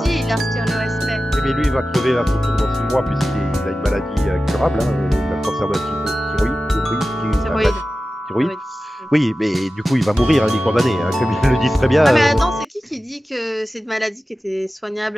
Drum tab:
CC |----------------|----------------|----------------|x---------------|
HH |xxx-x-x-x-x-x-xx|xxx-x-x-x-x-x-x-|x-x-x-x-x-x-x-x-|----------------|
CP |----x-------x---|----x-------x---|----x-------x---|----------------|
SD |----o-------o-o-|----o-------o-o-|----o-------o-o-|------------o-oo|
BD |o-------o-o---o-|o-------o-o-----|o-------o-o---o-|o---------------|

CC |x---------------|
HH |-xx-x-x-x-x-x-x-|
CP |----x-------x---|
SD |----o-------o---|
BD |o-------o-o---o-|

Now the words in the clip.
aussi, il inspire le respect. Oui, mais lui, il va crever à son tour dans six mois puisqu'il est, il a une maladie incurable. Hein. Il a le cancer de la ty- enfin, Thyroïde. Oui, mais du coup, il va mourir. hein, il est condamné, hein, comme ils le disent très bien. Ah, mais euh, attends, c'est qui qui dit que c'est une maladie qui était soignable